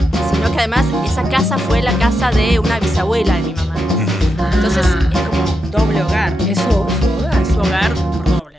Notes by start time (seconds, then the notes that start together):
0.00 D#2, kick, closed hi-hat, shekere
0.13 C3 F#3 A#3 C#4 F4, snare, closed hi-hat, high conga, shekere
0.30 D#2 C#3 C#4 F#4, snare, closed hi-hat, shekere
0.44 closed hi-hat, high conga, shekere
0.62 shekere
0.76 D#3 A#3 C#4 F#4 A#5, kick, open hi-hat, high conga, shekere
0.92 D#3 F#3 A#3 C#4 F4 G#5, shekere
1.06 D#2 F#5, closed hi-hat, high conga, shekere
1.23 C#4 F#4 D#5, low conga, shekere
1.38 G#2 F#3, closed hi-hat, high conga, shekere
1.55 F#3 A#3 C#4 F4, snare, closed hi-hat, shekere
1.69 D#3 C#5, kick, closed hi-hat, high conga, shekere
1.87 C#2 F#3 C5, snare, closed hi-hat, shekere
2.01 G#3 A#3 C#4, kick, open hi-hat, shekere
2.18 C#2, snare, closed hi-hat, shekere
2.32 C#3 F#3 A#3 C#4 F4 F#4, kick, closed hi-hat, high conga, low conga, shekere
2.49 D#2, kick, closed hi-hat, high conga, shekere
2.64 C3, snare, closed hi-hat, high conga, shekere
2.81 D#2 C#3 C#4 F#4, snare, closed hi-hat, shekere
2.94 F#3 A#3 C#4 F4, closed hi-hat, high conga, shekere
3.11 closed hi-hat, shekere
3.25 D#3 A#3 C#4 F#4, kick, open hi-hat, high conga, shekere
3.43 D#3, closed hi-hat, shekere
3.56 D#2, closed hi-hat, high conga, shekere
3.74 F#3 A#3 C#4 F4 F#4, snare, closed hi-hat, low conga, shekere
3.89 G#2 F#3, closed hi-hat, high conga, shekere
4.06 snare, closed hi-hat, shekere
4.21 D#3, kick, snare, closed hi-hat, high conga, shekere
4.38 C#2 F#3 A#3 C#4 F4, closed hi-hat, shekere
4.52 G#3 C#4 F#4, kick, open hi-hat, shekere
4.70 C#2, snare, closed hi-hat, shekere
4.83 C#3 C#4 F#4, muted clean electric guitar stroke, kick, closed hi-hat, high conga, low conga, shekere
5.00 D#2, kick, closed hi-hat, high conga, shekere
5.14 C3 F#3 A#3 C#4 F4, snare, closed hi-hat, high conga, shekere
5.31 D#2 C#3 C#4 F#4, snare, closed hi-hat, shekere
5.46 closed hi-hat, high conga, shekere
5.63 low conga, shekere
5.77 D#3 A#3 C#4 F#4, kick, open hi-hat, high conga, shekere
5.94 D#3 F#3 A#3 C#4 F4, shekere
6.07 D#2, closed hi-hat, shekere
6.25 C#4 F#4, low conga, shekere
6.39 G#2 F#3, closed hi-hat, high conga, shekere
6.56 F#3 A#3 C#4 F4, snare, closed hi-hat, shekere
6.70 D#3, kick, closed hi-hat, high conga, shekere
6.88 C#2 F#3, snare, closed hi-hat, shekere
7.01 A#3 C#4, muted clean electric guitar stroke, kick, open hi-hat, shekere
7.18 C#2, closed hi-hat, shekere
7.32 C#3 F#3 A#3 C#4 F4 F#4, kick, closed hi-hat, high conga, low conga, shekere
7.49 D#2, kick, closed hi-hat, high conga, shekere
7.63 C3, snare, closed hi-hat, high conga, shekere
7.81 D#2 C#3 C#4 F#4, snare, closed hi-hat, shekere
7.95 F#3 A#3 C#4 F4, closed hi-hat, high conga, shekere
8.12 closed hi-hat, low conga, shekere
8.26 D#3 A#3 C#4 F#4, kick, open hi-hat, high conga, shekere